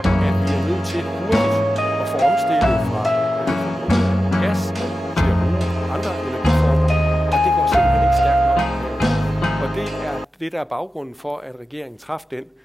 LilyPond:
<<
  \new Staff \with { instrumentName = "Clean electric guitar" } { \time 12/8 \key ges \lydian \tempo 4. = 47 r4. des''8 ees''8 f''8 fes''8 fes''8 r2 | r4. c''8 ees''8 gis''8 f''8 f''8 r2 | }
  \new Staff \with { instrumentName = "Tonewheel organ" } { \time 12/8 \key ges \lydian <fes bes des' aes'>1. | <a c' ees' gis'>1. | }
  \new Staff \with { instrumentName = "Clean electric guitar" } { \time 12/8 \key ges \lydian <ges, fes bes des'>8 r4 <fes bes des'>8 r4 <ges, fes bes des'>8 r8 <ges, fes bes des'>8 <fes bes des'>8 <ges, fes bes des'>8 r8 | <f a ees' gis'>8 r4 <a ees' gis'>8 r4 <f a ees' gis'>8 r8 <f a ees' gis'>8 <a ees' gis'>8 <f a ees' gis'>8 r8 | }
  \new Staff \with { instrumentName = "Fingered electric bass" } { \clef bass \time 12/8 \key ges \lydian ges,4. aes,4. bes,4. ges,4. | f,4. ees,4. c,4. gis,,4. | }
  \new DrumStaff \with { instrumentName = "Drums" } \drummode { \time 12/8 <bd cymr>8 cymr8 cymr8 <cymr sn>8 cymr8 cymr8 <bd cymr>8 cymr8 cymr8 <cymr sn>8 cymr8 <cymr sn>8 | <bd cymr>8 cymr8 cymr8 <cymr sn>8 cymr8 cymr8 <bd cymr>8 cymr8 cymr8 <cymr sn>8 cymr8 cymr8 | }
>>